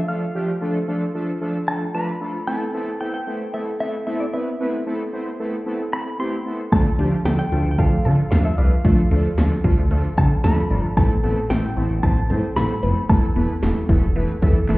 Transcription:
0.08 F3 A3 D4 F4 A4 F5
0.35 F3 A3 D4 F4 G4
0.61 F3 A3 D4 F4 A4
0.88 F3 A3 D4 F4 A4
1.14 F3 A3 D4 F4 A4
1.41 F3 A3 D4 F4 A4
1.68 F3 A3 D4 F4 A4 A5
1.94 F3 A3 D4 F4 B4 B5
2.21 F3 A3 D4 F4 A4
2.47 A3 B3 C4 E4 A4 A5
2.74 A3 B3 C4 E4 A4
3.00 A3 B3 C4 E4 A4 G5
3.14 G5
3.27 A3 B3 C4 E4 A4
3.54 A3 B3 C4 E4 A4 E5
3.80 A3 B3 C4 E4 A4 E5
4.06 A3 B3 C4 E4 A4 E5
4.20 D5
4.33 A3 B3 C4 E4 B4 E5
4.60 A3 B3 C4 E4 B4
4.86 A3 B3 C4 E4 A4
5.13 A3 B3 C4 E4 C5
5.39 A3 B3 C4 E4 A4
5.66 A3 B3 C4 E4 A4
5.92 A3 B3 C4 E4 A4 B5
6.19 A3 B3 C4 E4 G4 C6
6.46 A3 B3 C4 E4 A4
6.72 D2 F3 A3 D4 F4 A4 A5, kick, closed hi-hat
6.86 closed hi-hat
6.99 D2 F3 A3 D4 F4 G4, closed hi-hat
7.12 closed hi-hat
7.25 D2 F3 A3 D4 F4 A4 G5, snare, closed hi-hat
7.39 G5, closed hi-hat
7.52 D2 F3 A3 D4 F4 A4, closed hi-hat
7.65 D2, closed hi-hat
7.71 G5
7.78 D2 F3 A3 D4 F4 A4 F5, kick, closed hi-hat
7.92 closed hi-hat
8.05 D3 F3 A3 D4 F4 A4, closed hi-hat
8.18 closed hi-hat
8.31 D2 F3 A3 D4 F4 A4 F5, snare, closed hi-hat
8.45 E5, closed hi-hat
8.58 C2 F3 A3 D4 F4 B4 D5 F5, closed hi-hat
8.71 closed hi-hat
8.85 D2 F3 A3 D4 F4 A4, kick, closed hi-hat
8.98 closed hi-hat
9.11 D2 F3 A3 D4 F4 A4, closed hi-hat
9.24 closed hi-hat
9.38 D2 F3 A3 D4 F4 A4, snare, closed hi-hat
9.51 closed hi-hat
9.64 D2 F3 A3 D4 F4 A4, kick, closed hi-hat
9.78 D2, closed hi-hat
9.91 D2 F3 A3 D4 F4 A4, closed hi-hat
10.04 closed hi-hat
10.17 D3 F3 A3 D4 F4 A4 A5, kick, closed hi-hat
10.31 closed hi-hat
10.44 D2 F3 A3 D4 F4 A4 B5, snare, closed hi-hat
10.57 closed hi-hat
10.70 G1 F3 A3 D4 F4 A4 D5, closed hi-hat
10.83 closed hi-hat
10.97 A1 A3 B3 C4 E4 A4 A5, kick, closed hi-hat
11.10 closed hi-hat
11.23 A1 A3 B3 C4 E4 A4, closed hi-hat
11.36 closed hi-hat
11.50 A1 A3 B3 C4 E4 A4 G5, snare, closed hi-hat
11.63 closed hi-hat
11.77 A1 A3 B3 C4 E4 A4, closed hi-hat
11.90 A1, closed hi-hat
12.03 A1 A3 B3 C4 E4 C5 A5, kick, closed hi-hat
12.17 closed hi-hat
12.30 A2 A3 B3 C4 E4 A4 C5, closed hi-hat
12.43 closed hi-hat
12.56 A1 A3 B3 C4 E4 A4 B5, snare, closed hi-hat
12.70 closed hi-hat
12.83 F1 A3 B3 C4 E4 A4 B4, closed hi-hat
12.96 closed hi-hat
13.09 E1 E3 A3 B3 E4 A4 A5, kick, closed hi-hat
13.23 closed hi-hat
13.36 E1 E3 A3 B3 E4 B4, closed hi-hat
13.49 closed hi-hat
13.62 E1 E3 A3 B3 E4 A4, snare, closed hi-hat
13.76 closed hi-hat
13.89 E1 E3 A3 B3 E4 A4, kick, open hi-hat
14.02 E1, closed hi-hat
14.15 E1 E3 A3 B3 E4 B4, closed hi-hat
14.29 closed hi-hat
14.42 E2 E3 A3 B3 E4 A4, kick, closed hi-hat
14.56 closed hi-hat
14.69 E1 E3 A3 B3 E4 A4, clap, closed hi-hat

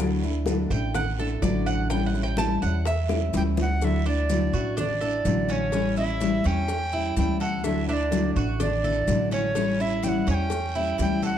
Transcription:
Already playing: D2
0.00 D3 F#3 A3 D4 E4
0.23 A3 D4 E4, high bongo, high conga, maracas
0.46 D3 F#3 A3 D4 E4, high bongo, high conga, short guiro, maracas
0.70 A1 A3 D4 E4 G5, high bongo, short guiro, maracas
0.94 F#5, muted nylon-string guitar stroke, high bongo, high conga, low conga, long guiro, claves, maracas
1.18 A3 D4 E4 A4, high bongo, high conga, maracas
1.42 A1 D3 F#3 A3 D4 E4 D5, high bongo, low bongo, high conga, short guiro, maracas
1.66 F#5, short guiro, claves, maracas
1.90 E3 G3 C#4 E4 G5, high bongo, high conga, long guiro, maracas
2.06 F#5
2.14 G3 C#4 E4, high bongo, high conga, maracas
2.23 G5
2.37 E3 G3 C#4 E4 A5, high bongo, high conga, short guiro, claves, maracas
2.62 E2 G3 C#4 E4 F#5, high bongo, high conga, short guiro, maracas
2.86 E5, muted nylon-string guitar stroke, high bongo, high conga, long guiro, maracas
3.09 G3 C#4 E4, high bongo, high conga, claves, maracas
3.33 D2 E3 G3 C#4 E4 G5, low bongo, high conga, short guiro, maracas
3.57 low bongo, low conga, short guiro, maracas
3.62 F#5
3.82 D3 F#3 A3 D4 E4 E5, cowbell, high conga, long guiro, maracas
4.05 A3 D4 E4 D5, high conga, maracas
4.29 D3 F#3 A3 D4 E4, cowbell, high conga, short guiro, maracas
4.53 A1 A3 D4 E4 F#4, short guiro, maracas
4.77 D4 D5, muted nylon-string guitar stroke, cowbell, high conga, low conga, long guiro, maracas
5.01 A3 D4 E4 A4, high conga, maracas
5.25 A1 D3 F#3 A3 D4 E4, cowbell, high conga, short guiro, maracas
5.49 C#4 C#5, cowbell, high conga, short guiro, maracas
5.72 E3 G3 C#4 E4, cowbell, high conga, long guiro, maracas
5.97 G3 C#4 E4 E5, high conga, maracas
6.20 E3 G3 C#4 E4, cowbell, high conga, short guiro, maracas
6.44 E2 G3 C#4 E4 G5, cowbell, high conga, short guiro, maracas
6.68 muted nylon-string guitar stroke, cowbell, high conga, long guiro, maracas
6.92 G3 C#4 E4, high conga, maracas
7.17 D2 E3 G3 C#4 E4 G5, cowbell, high conga, short guiro, maracas
7.40 A4 F#5, cowbell, high conga, short guiro, maracas
7.64 D3 F#3 A3 D4 E4 E5, cowbell, high conga, long guiro, maracas
7.87 A3 D4 E4 E5, high conga, maracas
7.93 D5
8.10 D3 F#3 A3 D4 E4, cowbell, high conga, short guiro, maracas
8.35 A1 A3 D4 E4 F#4, short guiro, maracas
8.59 D4 D5, muted nylon-string guitar stroke, cowbell, high conga, low conga, long guiro, maracas
8.83 A3 D4 E4 A4, high conga, low conga, maracas
9.08 A1 D3 F#3 A3 D4 E4, cowbell, high conga, short guiro, maracas
9.31 C#4 C#5, cowbell, high conga, short guiro, maracas
9.55 E3 G3 C#4 E4, cowbell, high conga, long guiro, maracas
9.79 G3 C#4 E4 E5, high conga, maracas
10.03 E3 G3 C#4 E4 G5, cowbell, high conga, short guiro, maracas
10.08 F#5
10.27 E2 G3 C#4 E4 G#5, cowbell, high conga, short guiro, maracas
10.34 G5
10.50 muted nylon-string guitar stroke, cowbell, high conga, long guiro, maracas
10.75 G3 C#4 E4, high conga, maracas
10.98 D2 E3 G3 C#4 E4 G5, cowbell, high conga, short guiro, maracas
11.22 A4 F#5, cowbell, high conga, short guiro, maracas

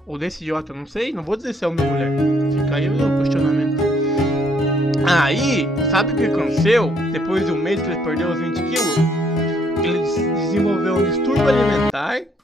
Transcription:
1.78 C#3 G#4
2.18 D#4
2.58 G#4
2.99 C#4
3.39 D#4
3.78 G#4
4.17 C#3 G#4
4.59 D#4
4.98 G#4
5.38 C#4
5.77 D#4
6.17 G#4
6.57 E3 G#4
6.96 E4
7.37 G#4
7.76 B3
8.16 E4
8.56 F#4
8.76 G#4
8.96 E3 G#4
9.36 E4
9.76 G#4
10.16 B3
10.56 E4
10.96 G#4
11.36 C#2 C#3 G#3 D#4 G#4
11.76 G#3

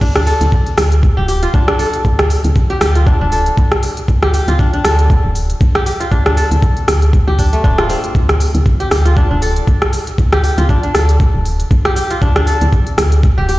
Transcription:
Already playing: F4 G4 A4
0.01 D2 D4, kick, crash, shaker
0.15 D4, cross-stick, closed hi-hat
0.27 A4, open hi-hat, shaker
0.41 D2, closed hi-hat, shaker
0.52 kick, shaker
0.67 closed hi-hat
0.78 D2, cross-stick, open hi-hat, shaker
0.92 closed hi-hat, shaker
1.03 kick, shaker
1.17 D1 G4
1.28 G4, open hi-hat, shaker
1.43 F4, closed hi-hat, shaker
1.54 C2 D4, kick, shaker
1.68 D4, cross-stick, closed hi-hat
1.79 A4, open hi-hat, shaker
1.93 closed hi-hat, shaker
2.05 D2, kick, shaker
2.19 cross-stick, closed hi-hat
2.30 open hi-hat, shaker
2.44 D2, closed hi-hat, shaker
2.56 kick, shaker
2.70 G4, closed hi-hat
2.81 D2 G4, cross-stick, open hi-hat, shaker
2.95 F4, closed hi-hat, shaker
3.07 D4, kick, shaker
3.21 D1 D4
3.32 A4, open hi-hat, shaker
3.46 closed hi-hat, shaker
3.57 C2, kick, shaker
3.72 cross-stick, closed hi-hat
3.83 open hi-hat, shaker
3.97 closed hi-hat, shaker
4.08 D2, kick, shaker
4.23 G4, cross-stick, closed hi-hat
4.34 G4, open hi-hat, shaker
4.48 D2 F4, closed hi-hat, shaker
4.59 D4, kick, shaker
4.73 D4, closed hi-hat
4.85 D2 A4, cross-stick, open hi-hat, shaker
4.99 closed hi-hat, shaker
5.10 kick, shaker
5.24 D1
5.35 open hi-hat, shaker
5.50 closed hi-hat, shaker
5.61 C2, kick, shaker
5.75 G4, cross-stick, closed hi-hat
5.86 G4, open hi-hat, shaker
6.00 F4, closed hi-hat, shaker
6.12 D2 D4, kick, shaker
6.26 D4, cross-stick, closed hi-hat
6.37 A4, open hi-hat, shaker
6.51 D2, closed hi-hat, shaker
6.62 kick, shaker
6.77 closed hi-hat
6.88 D2, cross-stick, open hi-hat, shaker
7.02 closed hi-hat, shaker
7.13 kick, shaker
7.28 D2 G4
7.39 D4, kick, open hi-hat, shaker
7.53 A3, closed hi-hat, shaker
7.64 D1 D4, kick, shaker
7.78 F4, cross-stick, closed hi-hat
7.90 C4, open hi-hat, shaker
8.04 closed hi-hat, shaker
8.15 D2, kick, shaker
8.29 cross-stick, closed hi-hat
8.40 open hi-hat, shaker
8.55 D2, closed hi-hat, shaker
8.66 kick, shaker
8.80 G4, closed hi-hat
8.91 D2 G4, cross-stick, open hi-hat, shaker
9.05 F4, closed hi-hat, shaker
9.17 D4, kick, shaker
9.31 D1 D4
9.42 A4, open hi-hat, shaker
9.56 closed hi-hat, shaker
9.67 C2, kick, shaker
9.82 cross-stick, closed hi-hat
9.93 open hi-hat, shaker
10.07 closed hi-hat, shaker
10.18 D2, kick, shaker
10.32 G4, cross-stick, closed hi-hat
10.44 G4, open hi-hat, shaker
10.58 D2 F4, closed hi-hat, shaker
10.69 D4, kick, shaker
10.83 D4, closed hi-hat
10.95 D2 A4, cross-stick, open hi-hat, shaker
11.09 closed hi-hat, shaker
11.20 kick, shaker
11.34 D1
11.45 open hi-hat, shaker
11.60 closed hi-hat, shaker
11.71 C2, kick, shaker
11.85 G4, cross-stick, closed hi-hat
11.96 G4, open hi-hat, shaker
12.11 F4, closed hi-hat, shaker
12.22 D2 D4, kick, shaker
12.36 D4, cross-stick, closed hi-hat
12.47 A4, open hi-hat, shaker
12.61 D2, closed hi-hat, shaker
12.73 kick, shaker
12.87 closed hi-hat
12.98 D2, cross-stick, open hi-hat, shaker
13.12 closed hi-hat, shaker
13.23 kick, shaker
13.38 D1 G4
13.49 G4, open hi-hat, shaker

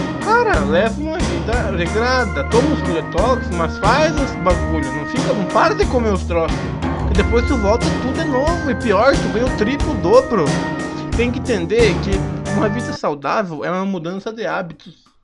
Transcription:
Already playing: C3 A3 D#4
0.21 C3 A3, closed hi-hat
0.53 C2 C3 G3, kick, closed hi-hat
0.86 closed hi-hat
1.20 D2 C3 A3, kick, snare, closed hi-hat
1.52 D#2 D#3 A#3, kick, closed hi-hat
1.84 D#2 D#3 A#3 F4, closed hi-hat
2.19 closed hi-hat
2.50 D#3 C4 D#4, snare, closed hi-hat
2.85 D#3 C4, closed hi-hat
3.18 D#2 D#3 A#3 C4, kick, closed hi-hat
3.52 A#3, closed hi-hat
3.84 A#1 D#3 C4, kick, snare, closed hi-hat
4.17 D#3 C4 F4, kick, closed hi-hat
4.50 D#2 D#3 A#3 D#4, kick, closed hi-hat
4.83 closed hi-hat
5.16 D#3 C4, snare, closed hi-hat
5.50 D#3 C4, closed hi-hat
5.82 D#2 D#3 A#3, kick, closed hi-hat
6.15 closed hi-hat
6.48 C2 D#3 C4, kick, snare
6.66 high tom
6.82 E2 D#3 C4, mid tom
6.99 floor tom
7.13 F2 C3 F3 C4 F4 A4, kick, closed hi-hat
7.46 C4 F4 A4, closed hi-hat
7.78 F2 F3 C4 F4 A4, snare, closed hi-hat
7.82 D3 D#4
8.11 C4 F4 A4, closed hi-hat
8.15 F2 D3
8.47 F2 C3 C4, kick, closed hi-hat
8.79 C4 F4 A4, closed hi-hat
9.11 C2 F2 D3 F3 C4 F4 A4, kick, snare, closed hi-hat
9.46 F2 D3 F3 D#4, kick, closed hi-hat
9.78 F2 F3 C4 D#4 F4 A4, kick, closed hi-hat
9.82 C3
10.12 C4 F4 A4, closed hi-hat
10.45 F2 D3 F3 C4 A4, snare, closed hi-hat
10.79 F2 D3 C4 F4 A4, closed hi-hat
11.12 F2 C3, kick, closed hi-hat
11.44 C4 F4 A4, closed hi-hat
11.77 D2 F2 D3 F3 C4 F4 A4, kick, snare, closed hi-hat
12.11 G2 D3 G3 A#3 D4 G4, kick, closed hi-hat
12.45 G2 D3 D4, closed hi-hat
12.78 G3 A#3 D4 G4, closed hi-hat

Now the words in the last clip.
Cara, leva uma vida regrada. Toma uns detox, mas faz os bagulho. Não fica, não para de comer os troços. Que depois tu volta tudo é novo. E pior, tu ganha o triplo, o dobro. Tem que entender que uma vida saudável é uma mudança de hábitos.